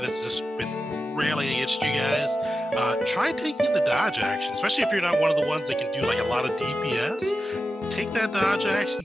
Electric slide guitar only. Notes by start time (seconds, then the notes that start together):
0.08 A4
1.82 F#5
2.12 E5
2.72 C#5
3.01 B4
3.60 D5
3.92 F#5
4.23 G5
4.82 E5
5.13 D5
5.42 B4
5.72 C#5
6.03 B4
6.49 A4
6.61 G#4
6.92 A4
7.22 G#4
8.42 A4
8.74 B4